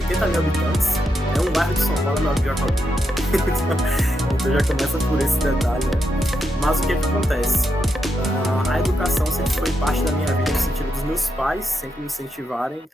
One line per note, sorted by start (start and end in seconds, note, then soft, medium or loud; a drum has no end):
0.00 0.12 D#1 medium
0.00 0.12 F#3 medium
0.00 0.31 F#3 medium
0.00 0.12 C#4 medium
0.00 0.32 C#4 medium
0.00 0.12 D#4 medium
0.00 0.32 D#4 medium
0.00 0.12 A#4 medium
0.00 0.33 A#4 medium
0.00 0.73 A#4 medium
0.00 0.12 C#5 medium
0.00 0.71 D#5 medium
0.00 2.13 F#5 medium
0.00 0.73 C#6 medium
0.14 0.32 D#1 loud
0.14 0.32 F#3 loud
0.14 0.32 C#4 medium
0.14 0.32 D#4 medium
0.14 0.32 A#4 medium
0.14 0.32 C#5 loud
0.14 closed hi-hat medium
0.33 0.52 D#2 medium
0.33 0.72 F#3 medium
0.33 0.47 F#3 medium
0.33 0.72 C#4 medium
0.33 0.47 C#4 medium
0.33 0.47 D#4 medium
0.33 0.73 D#4 medium
0.33 0.47 A#4 medium
0.33 0.73 A#4 loud
0.33 0.47 D#5 medium
0.33 closed hi-hat medium
0.54 0.73 D#2 loud
0.54 0.72 F#3 loud
0.54 0.72 C#4 medium
0.54 0.72 D#4 medium
0.54 0.72 A#4 medium
0.54 0.72 D#5 loud
0.54 closed hi-hat medium
0.73 0.93 G1 loud
0.73 1.93 G3 medium
0.73 0.93 G3 medium
0.73 1.94 B3 medium
0.73 0.93 B3 medium
0.73 0.93 F#4 medium
0.73 1.94 F#4 medium
0.73 0.93 A4 medium
0.73 0.93 D5 loud
0.73 kick loud
0.73 closed hi-hat medium
0.77 1.95 A4 medium
0.95 1.04 G1 loud
0.95 1.03 G3 medium
0.95 1.03 B3 medium
0.95 1.03 F#4 medium
0.95 1.03 A4 medium
0.95 1.03 D5 loud
0.95 closed hi-hat medium
1.06 1.13 G1 loud
1.06 1.13 G3 medium
1.06 1.13 B3 medium
1.06 1.13 F#4 medium
1.06 1.13 A4 medium
1.06 1.13 D5 loud
1.06 kick medium
1.15 1.34 G1 loud
1.15 1.33 G3 medium
1.15 1.33 B3 medium
1.15 1.33 F#4 medium
1.15 1.33 A4 medium
1.15 1.33 D5 loud
1.15 closed hi-hat medium
1.35 1.54 G1 loud
1.35 1.54 G3 medium
1.35 1.54 B3 medium
1.35 1.54 F#4 medium
1.35 1.54 A4 medium
1.35 1.54 D5 medium
1.35 kick loud
1.35 closed hi-hat medium
1.39 closed hi-hat medium
1.42 closed hi-hat medium
1.47 cross-stick medium
1.56 1.74 G1 medium
1.56 1.74 G3 medium
1.56 1.74 B3 medium
1.56 1.74 F#4 medium
1.56 1.74 A4 medium
1.56 1.74 B4 medium
1.56 snare loud
1.56 closed hi-hat medium
1.76 1.98 G1 loud
1.76 1.94 G3 loud
1.76 1.94 B3 medium
1.76 1.94 F#4 medium
1.76 1.94 A4 medium
1.76 1.94 B4 loud
1.76 closed hi-hat medium
1.95 2.15 G2 medium
1.95 2.33 F#3 medium
1.95 2.10 G3 medium
1.95 2.34 B3 medium
1.95 2.10 B3 medium
1.95 2.35 E4 medium
1.95 2.10 F#4 medium
1.95 2.35 G#4 loud
1.95 2.10 A4 medium
1.95 2.10 E5 medium
1.95 closed hi-hat medium
2.16 2.35 F#1 loud
2.16 2.35 F#3 medium
2.16 2.34 B3 medium
2.16 2.34 E4 medium
2.16 2.34 G#4 medium
2.16 3.97 G#4 medium
2.16 2.34 D#5 loud
2.16 3.97 E5 medium
2.16 3.97 F#5 medium
2.16 3.97 B5 medium
2.16 closed hi-hat medium
2.35 2.55 F#1 loud
2.35 3.55 F#3 medium
2.35 2.55 F#3 medium
2.35 3.56 B3 medium
2.35 2.55 B3 medium
2.35 2.55 E4 medium
2.35 3.57 E4 medium
2.35 2.55 G#4 medium
2.35 2.55 C#5 medium
2.35 kick loud
2.35 closed hi-hat medium
2.39 3.57 G#4 medium
2.57 2.66 F#1 medium
2.57 2.66 F#3 medium
2.57 2.66 B3 medium
2.57 2.66 E4 medium
2.57 2.66 G#4 medium
2.57 2.66 C#5 loud
2.57 closed hi-hat medium
2.68 2.75 F#1 loud
2.68 2.75 F#3 loud
2.68 2.75 B3 medium
2.68 2.75 E4 medium
2.68 2.75 G#4 medium
2.68 2.75 C#5 loud
2.68 kick loud
2.68 cross-stick medium
2.77 2.96 F#1 medium
2.77 2.95 F#3 medium
2.77 2.95 B3 medium
2.77 2.95 E4 medium
2.77 2.95 G#4 medium
2.77 2.95 C#5 loud
2.77 closed hi-hat medium
2.97 3.16 F#1 medium
2.97 3.16 F#3 medium
2.97 3.16 B3 medium
2.97 3.16 E4 medium
2.97 3.16 G#4 medium
2.97 3.16 C#5 loud
2.97 kick medium
2.97 closed hi-hat soft
3.01 closed hi-hat medium
3.04 closed hi-hat medium
3.09 cross-stick medium
3.18 3.36 F#1 medium
3.18 3.36 F#3 medium
3.18 3.36 B3 medium
3.18 3.36 E4 medium
3.18 3.36 G#4 medium
3.18 3.36 B4 loud
3.18 snare loud
3.18 closed hi-hat medium
3.38 3.60 F#1 medium
3.38 3.56 F#3 loud
3.38 3.56 B3 medium
3.38 3.56 E4 medium
3.38 3.56 G#4 medium
3.38 3.56 B4 loud
3.38 closed hi-hat medium
3.57 3.80 F#2 medium
3.57 3.96 F#3 medium
3.57 3.72 F#3 medium
3.57 3.96 B3 medium
3.57 3.72 B3 medium
3.57 3.97 E4 medium
3.57 3.72 E4 medium
3.57 3.72 G#4 medium
3.57 3.97 G#4 loud
3.57 3.72 D#5 medium
3.57 closed hi-hat medium
3.79 3.97 F#1 medium
3.79 3.97 F#3 loud
3.79 3.97 B3 medium
3.79 3.97 E4 medium
3.79 3.97 G#4 medium
3.79 3.97 D#5 loud
3.79 closed hi-hat medium
3.97 4.17 B1 loud
3.97 5.17 D#3 medium
3.97 4.17 F#3 medium
3.97 5.18 B3 medium
3.97 4.17 B3 medium
3.97 5.19 C#4 medium
3.97 4.17 D#4 medium
3.97 4.17 A#4 medium
3.97 5.19 A#4 medium
3.97 4.17 C#5 medium
3.97 kick loud
3.97 closed hi-hat medium
4.19 4.28 B1 medium
4.19 4.28 F#3 medium
4.19 4.28 B3 medium
4.19 4.28 D#4 medium
4.19 4.28 A#4 medium
4.19 4.28 C#5 medium
4.19 closed hi-hat medium
4.30 4.38 B1 medium
4.30 4.37 F#3 medium
4.30 4.37 B3 medium
4.30 4.37 D#4 medium
4.30 4.37 A#4 medium
4.30 4.37 C#5 loud
4.30 kick medium
4.39 4.58 B1 loud
4.39 4.58 F#3 loud
4.39 4.58 B3 medium
4.39 4.58 D#4 medium
4.39 4.58 A#4 medium
4.39 4.58 C#5 loud
4.39 closed hi-hat medium
4.59 4.78 B1 medium
4.59 4.78 F#3 medium
4.59 4.78 B3 medium
4.59 4.78 D#4 medium
4.59 4.78 A#4 medium
4.59 4.78 C#5 loud
4.59 kick loud
4.59 closed hi-hat soft
4.64 closed hi-hat medium
4.67 closed hi-hat medium
4.71 cross-stick medium
4.80 4.98 B1 medium
4.80 4.98 F#3 medium
4.80 4.98 B3 medium
4.80 4.98 D#4 medium
4.80 4.98 A#4 medium
4.80 4.98 C#5 medium
4.80 snare loud
4.80 closed hi-hat medium
5.00 5.19 B1 loud
5.00 5.18 F#3 loud
5.00 5.18 B3 medium
5.00 5.18 D#4 medium
5.00 5.18 A#4 loud
5.00 5.18 C#5 loud
5.00 closed hi-hat medium
5.19 5.39 B1 medium
5.19 5.58 F#3 medium
5.19 5.34 F#3 medium
5.19 5.34 B3 medium
5.19 5.59 C#4 medium
5.19 5.34 D#4 medium
5.19 5.59 D#4 medium
5.19 5.34 A#4 medium
5.19 5.59 A#4 loud
5.19 5.34 D#5 medium
5.19 closed hi-hat medium
5.41 5.59 D#1 medium
5.41 5.59 F#3 loud
5.41 5.59 C#4 medium
5.41 5.59 D#4 medium
5.41 5.59 A#4 medium
5.41 7.21 A#4 medium
5.41 5.59 D#5 loud
5.41 7.22 D#5 medium
5.41 8.62 F#5 medium
5.41 7.22 C#6 medium
5.41 closed hi-hat medium
5.59 5.80 D#1 loud
5.59 6.79 F#3 medium
5.59 5.79 F#3 medium
5.59 6.80 C#4 medium
5.59 5.79 C#4 medium
5.59 5.79 D#4 medium
5.59 6.81 D#4 medium
5.59 5.79 A#4 medium
5.59 5.79 C#5 medium
5.59 kick loud
5.59 closed hi-hat medium
5.63 6.81 A#4 medium
5.81 5.90 D#1 loud
5.81 5.90 F#3 medium
5.81 5.90 C#4 medium
5.81 5.90 D#4 medium
5.81 5.90 A#4 medium
5.81 5.90 C#5 medium
5.81 closed hi-hat medium
5.93 6.00 D#1 medium
5.93 5.99 F#3 loud
5.93 5.99 C#4 medium
5.93 5.99 D#4 medium
5.93 5.99 A#4 medium
5.93 5.99 C#5 loud
5.93 kick loud
5.93 cross-stick medium
6.01 6.20 D#1 loud
6.01 6.20 F#3 loud
6.01 6.20 C#4 medium
6.01 6.20 D#4 medium
6.01 6.20 A#4 medium
6.01 6.20 C#5 loud
6.01 closed hi-hat medium
6.22 6.40 D#1 loud
6.22 6.40 F#3 medium
6.22 6.40 C#4 medium
6.22 6.40 D#4 medium
6.22 6.40 A#4 medium
6.22 6.40 C#5 loud
6.22 kick medium
6.22 closed hi-hat soft
6.26 closed hi-hat medium
6.29 closed hi-hat medium
6.33 cross-stick medium
6.42 6.61 D#1 loud
6.42 6.60 F#3 medium
6.42 6.60 C#4 medium
6.42 6.60 D#4 medium
6.42 6.60 A#4 medium
6.42 6.60 C#5 medium
6.42 snare loud
6.42 closed hi-hat medium
6.62 6.81 D#1 loud
6.62 6.81 F#3 loud
6.62 6.81 C#4 medium
6.62 6.81 D#4 medium
6.62 6.81 A#4 medium
6.62 6.81 C#5 loud
6.62 closed hi-hat medium
6.82 7.04 D#1 medium
6.82 7.21 F#3 medium
6.82 6.96 F#3 medium
6.82 7.21 C#4 medium
6.82 6.96 C#4 medium
6.82 6.96 D#4 medium
6.82 7.21 D#4 medium
6.82 6.96 A#4 medium
6.82 7.22 A#4 loud
6.82 6.96 D#5 medium
6.82 closed hi-hat medium
7.03 7.21 D#2 loud
7.03 7.21 F#3 loud
7.03 7.21 C#4 loud
7.03 7.21 D#4 medium
7.03 7.21 A#4 medium
7.03 7.21 D#5 loud
7.03 closed hi-hat medium
7.21 7.42 G1 loud
7.21 8.42 G3 medium
7.21 7.41 G3 medium
7.21 8.42 B3 medium
7.21 7.41 B3 medium
7.21 7.41 F#4 medium
7.21 8.43 F#4 medium
7.21 7.41 A4 medium
7.21 8.44 A4 medium
7.21 7.41 D5 loud
7.21 10.44 B5 medium
7.21 kick loud
7.21 closed hi-hat medium
7.43 7.53 G1 loud
7.43 7.52 G3 medium
7.43 7.52 B3 medium
7.43 7.52 F#4 medium
7.43 7.52 A4 medium
7.43 7.52 D5 medium
7.43 closed hi-hat medium
7.55 7.62 G1 loud
7.55 7.61 G3 medium
7.55 7.61 B3 medium
7.55 7.61 F#4 medium
7.55 7.61 A4 medium
7.55 7.61 D5 loud
7.55 kick medium
7.64 7.82 G1 medium
7.64 7.82 G3 medium
7.64 7.82 B3 medium
7.64 7.82 F#4 medium
7.64 7.82 A4 medium
7.64 7.82 D5 loud
7.64 closed hi-hat medium
7.84 8.03 G1 loud
7.84 8.02 G3 medium
7.84 8.02 B3 medium
7.84 8.02 F#4 medium
7.84 8.02 A4 medium
7.84 8.02 D5 loud
7.84 kick medium
7.84 closed hi-hat medium
7.88 closed hi-hat medium
7.91 closed hi-hat medium
7.95 cross-stick medium
8.04 8.26 G1 medium
8.04 8.22 G3 medium
8.04 8.22 B3 medium
8.04 8.22 F#4 medium
8.04 8.22 A4 medium
8.04 8.22 B4 medium
8.04 snare loud
8.04 closed hi-hat medium
8.24 8.43 G2 loud
8.24 8.43 G3 loud
8.24 8.43 B3 medium
8.24 8.43 F#4 medium
8.24 8.43 A4 medium
8.24 8.43 B4 loud
8.24 closed hi-hat medium
8.44 8.63 G2 loud
8.44 8.82 F#3 medium
8.44 8.58 G3 medium
8.44 8.83 B3 medium
8.44 8.58 B3 medium
8.44 8.83 E4 medium
8.44 8.58 F#4 medium
8.44 8.84 G#4 loud
8.44 8.58 A4 medium
8.44 8.58 E5 medium
8.44 closed hi-hat medium
8.65 8.84 F#1 loud
8.65 8.83 F#3 loud
8.65 8.83 B3 loud
8.65 8.83 E4 medium
8.65 8.83 G#4 medium
8.65 10.46 G#4 medium
8.65 8.83 D#5 loud
8.65 10.46 E5 medium
8.65 10.46 F#5 medium
8.65 closed hi-hat medium
8.83 9.04 F#1 loud
8.83 9.84 F#3 medium
8.83 9.03 F#3 medium
8.83 9.85 B3 medium
8.83 9.03 B3 medium
8.83 9.03 E4 medium
8.83 9.85 E4 medium
8.83 9.03 G#4 medium
8.83 9.03 C#5 loud
8.83 kick loud
8.83 closed hi-hat medium
8.88 9.86 G#4 medium
9.06 9.15 F#1 loud
9.06 9.14 F#3 medium
9.06 9.14 B3 medium
9.06 9.14 E4 medium
9.06 9.14 G#4 medium
9.06 9.14 C#5 loud
9.06 closed hi-hat medium
9.17 9.24 F#1 medium
9.17 9.24 F#3 medium
9.17 9.24 B3 medium
9.17 9.24 E4 medium
9.17 9.24 G#4 medium
9.17 9.24 C#5 loud
9.17 kick loud
9.17 cross-stick medium
9.26 9.44 F#1 loud
9.26 9.44 F#3 medium
9.26 9.44 B3 medium
9.26 9.44 E4 medium
9.26 9.44 G#4 medium
9.26 9.44 C#5 loud
9.26 closed hi-hat medium
9.46 9.65 F#1 loud
9.46 9.64 F#3 medium
9.46 9.64 B3 medium
9.46 9.64 E4 medium
9.46 9.64 G#4 medium
9.46 9.64 C#5 medium
9.46 kick medium
9.46 closed hi-hat medium
9.50 closed hi-hat medium
9.53 closed hi-hat medium
9.58 cross-stick medium
9.66 9.85 F#1 loud
9.66 9.85 F#3 medium
9.66 9.85 B3 medium
9.66 9.85 E4 medium
9.66 9.85 G#4 medium
9.66 9.85 B4 medium
9.66 snare loud
9.66 closed hi-hat medium
9.86 10.09 F#1 loud
9.86 9.95 F#3 medium
9.86 10.05 F#3 loud
9.86 9.95 B3 medium
9.86 10.05 B3 medium
9.86 10.05 E4 medium
9.86 9.95 E4 medium
9.86 10.05 G#4 medium
9.86 9.96 G#4 medium
9.86 10.05 B4 loud
9.86 closed hi-hat medium
9.96 10.44 F#3 medium
9.96 10.45 B3 medium
9.96 10.46 E4 medium
10.00 10.46 G#4 medium
10.07 10.26 F#2 loud
10.07 10.21 F#3 medium
10.07 10.21 B3 medium
10.07 10.21 E4 medium
10.07 10.21 G#4 medium
10.07 10.21 D#5 medium
10.07 closed hi-hat medium
10.27 10.46 F#2 loud
10.27 10.45 F#3 loud
10.27 10.45 B3 medium
10.27 10.45 E4 medium
10.27 10.45 G#4 medium
10.27 10.45 D#5 loud
10.27 closed hi-hat medium
10.45 10.66 B1 loud
10.45 10.62 D#3 medium
10.45 10.63 F#3 medium
10.45 10.63 B3 medium
10.45 10.64 C#4 medium
10.45 10.63 D#4 medium
10.45 10.63 A#4 medium
10.45 10.63 C#5 loud
10.45 snare loud
10.45 clap loud
10.45 floor tom loud
10.45 impact medium
10.51 10.65 A#4 loud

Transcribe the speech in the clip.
80 mil habitantes, né? Um bairro de São Paulo é maior que Jacobina. então, então já começa por esse detalhe, né? Mas o que é que acontece? Uh, a educação sempre foi parte da minha vida, no sentido dos meus pais sempre me incentivarem